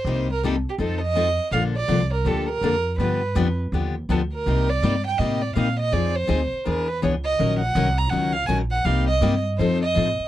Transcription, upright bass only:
X:1
M:4/4
L:1/8
Q:"Swing" 1/4=164
K:Bb
V:1 name="Upright bass" clef=bass
C,,4 F,,4 | B,,,2 C,,2 D,,2 F,,2 | G,,2 F,,2 E,,2 D,,2 | C,,2 G,,2 A,,2 B,,2 |
F,,2 D,, z =E,,2 ^C,,2 | B,,,2 C,,2 _D,,2 B,,,2 | C,,2 G,,2 F,,2 A,, z |]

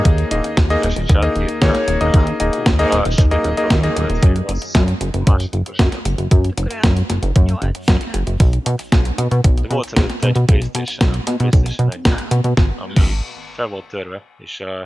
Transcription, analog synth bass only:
X:1
M:4/4
L:1/16
Q:1/4=115
K:D#phr
V:1 name="Analog synth bass" clef=bass
D,, z D,,, z D,, z D,,, D,,, D,, z D,,, z D,, z D,,, D,,, | D,, z D,,, z D,, z D,,, D,,, D,, z D,,, z D,, z D,,, D,,, | F,, z F,,, z F,, z F,,, F,,, F,, z F,,, z F,, z F,,, F,,, | F,, z F,,, z F,, z F,,, F,,, F,, z F,,, z F,, z F,,, F,,, |
B,,, z B,, z B,,, z B,, B,, B,,, z B,, z B,,, z B,, B,, | B,,, z B,, z B,,, z B,, B,, B,,, z B,, z B,,, z B,, B,, | G,,, z2 G,,,2 z8 z3 |]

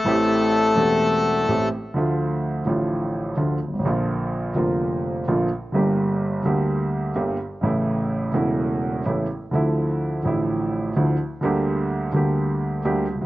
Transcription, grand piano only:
X:1
M:4/4
L:1/16
Q:1/4=127
K:Am
V:1 name="Grand piano" clef=bass
[A,,,A,,E,A,CG]6 [E,,,E,,E,A,CG]6 [A,,,A,,E,A,CG]2 z2 | [K:Dm] [D,,D,F,A,F]6 [A,,,A,,D,F,A,F]6 [D,,D,F,A,F]2 z/2 G,,,/2 ^G,,,/2 A,,,/2 | [B,,,B,,D,F,B,F]6 [F,,,F,,D,F,B,F]6 [B,,,B,,D,F,B,F]2 z2 | [G,,,G,,D,G,B,G]6 [D,,D,G,B,G]6 [G,,,G,,D,G,B,G]2 z2 |
[A,,,A,,^C,E,A,E]6 [E,,,E,,C,E,A,E]6 [A,,,A,,C,E,A,E]2 z2 | [D,,D,F,A,E]6 [A,,,A,,D,F,A,E]6 [D,,D,F,A,E]2 z2 | [D,,D,G,B,G]6 [D,,D,G,B,G]6 [D,,D,G,B,G]2 z/2 ^C,,/2 D,,/2 z/2 |]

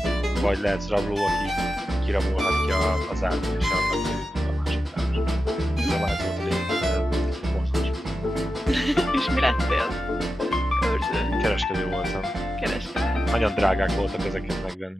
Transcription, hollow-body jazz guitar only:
X:1
M:4/4
L:1/8
Q:"Swing" 1/4=195
K:F
V:1 name="Hollow-body jazz guitar"
[=B,,F,=B,D^G=B] z [B,,F,B,DGB] z [B,,F,B,DGB] z [B,,F,B,DGB] z | [F,CDA] z [F,CDA] z [F,CDA] z [F,CDA] z | [D,A,C^FA] z [D,A,CFA] z [D,A,CFA] z [D,A,CFA] z | [D,F,B,DG] z [D,F,B,DG] z [D,F,B,DG] z [D,F,B,DG] z |
[C,E,G,CEA] z [C,E,G,CEA] z [C,E,G,CEA] z [C,E,G,CEA] z | [F,CDA] z [F,CDA] z [F,CDA] z [F,CDA] z | [C,E,G,CEA] z [C,E,G,CEA] z [C,E,G,CEA] z [C,E,G,CEA] z | [F,CDA] z [F,CDA] z [F,CDA] z [F,CDA] z |
[F,CDA] z [F,CDA] z [F,CDA] z [F,CDA] z | [D,F,B,DG] z [D,F,B,DG] z [D,F,B,DG] z [D,F,B,DG] z | [F,CDA] z [F,CDA] z [F,CDA] z [F,CDA] z | [D,F,B,DG] z [D,F,B,DG] z [D,F,B,DG] z [D,F,B,DG] z |]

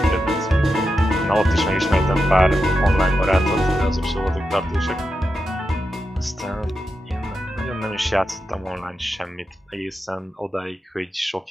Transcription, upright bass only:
X:1
M:4/4
L:1/16
Q:"Swing 16ths" 1/4=127
K:E
V:1 name="Upright bass" clef=bass
A,,,2 z2 C,, A,,2 z2 F,,,2 z E,, z A,,, z | F,,,6 F,,,4- F,,, F,,2 z F,,, z | E,,,4 E,,3 E,,3 E,,2 z E,,3 | B,,,4 B,,3 B,,3 B,,2 z G,,,3 |
A,,,4 A,,3 A,,3 A,,2 z A,,3 | F,,,4 F,,3 F,,3 F,,2 G,,,2 F,,,2 |]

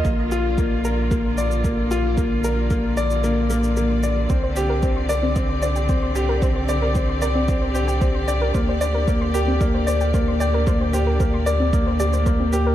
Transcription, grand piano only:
X:1
M:4/4
L:1/8
Q:1/4=113
K:Bbmix
V:1 name="Grand piano"
B, F B, B B, d B, F | B, B B, d B, B, B, d | C G C d C d C G | C d C d C G C d |
B, d B, G B, d B, d | B, G B, d B, d B, G |]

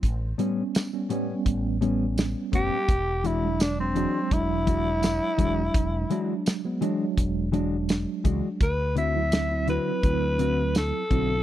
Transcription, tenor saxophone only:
X:1
M:4/4
L:1/16
Q:"Swing 16ths" 1/4=84
K:Edor
V:1 name="Tenor saxophone"
z12 z2 G2- | G2 E2 D =C3 E8- | E4 z12 | B2 e4 B6 A4 |]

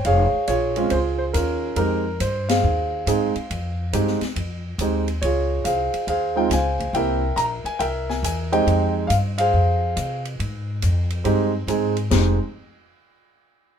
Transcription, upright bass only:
X:1
M:4/4
L:1/8
Q:"Swing" 1/4=139
K:Fm
V:1 name="Upright bass" clef=bass
F,,, z B,,,2 D,,2 E,,2 | F,,2 G,,2 E,,2 A,, z | F,,2 G,, z F,,2 E,,2 | D,,2 C,, z E,,2 D,,2 |
C,,2 B,,, z C,,2 =E,,2 | F,,2 G,,2 F,,2 C,2 | A,,2 F,,2 G,,2 A,,2 | F,,, z6 z |]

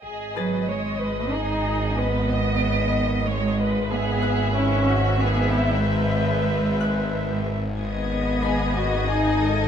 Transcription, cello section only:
X:1
M:3/4
L:1/8
Q:1/4=93
K:G#phr
V:1 name="Cello section"
z F, G,2 D2 | B,4 G,2 | B,2 C2 B,2 | G,4- G, z |
B,4 D2 |]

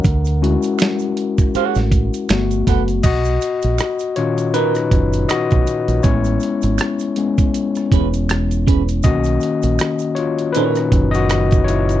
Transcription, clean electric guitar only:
X:1
M:4/4
L:1/16
Q:"Swing 16ths" 1/4=80
K:Blyd
V:1 name="Clean electric guitar"
z8 [Gcf] z4 z [=ABf]2 | z8 [DAc]2 z6 | z8 z2 [CGB]2 z2 [CGB]2 | z8 [DAc] z6 z |]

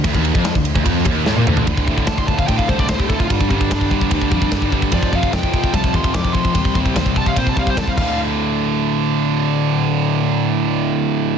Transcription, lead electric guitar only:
X:1
M:4/4
L:1/16
Q:1/4=148
K:Dphr
V:1 name="Lead electric guitar"
z16 | z4 a c' a f g f c d c G A F | z D D12 z2 | d2 f2 g4 a2 c'2 d'2 c'2- |
c'2 z4 a f c a f c a f f2 | z16 | z16 |]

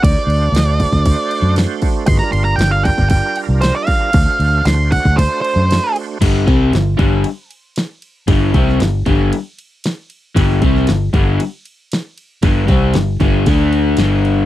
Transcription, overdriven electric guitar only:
X:1
M:4/4
L:1/8
Q:1/4=116
K:Gm
V:1 name="Overdriven electric guitar" clef=bass
z8 | z8 | z8 | [G,,D,G,] [C,G,C] [G,,D,] [G,,D,G,] z4 |
[G,,D,G,] [C,G,C] [G,,D,] [G,,D,G,] z4 | [G,,D,G,] [C,G,C] [G,,D,] [G,,D,G,] z4 | [G,,D,G,] [C,G,C] [G,,D,] [G,,D,G,] [D,A,D]2 [G,,D,G,]2 |]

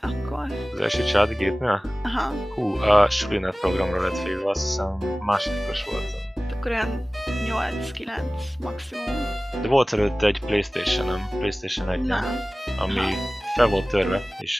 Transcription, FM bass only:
X:1
M:4/4
L:1/8
Q:"Swing" 1/4=133
K:C
V:1 name="FM bass" clef=bass
C,,4 D,,4 | G,,,4 C,,4 | C,,4 D,,4 | G,,,2 G,,,2 A,,,2 B,,,2 |
C,,4 D,,4 | G,,,4 A,,,4 | A,,,4 G,,,4 | C,,4 G,,,4 |]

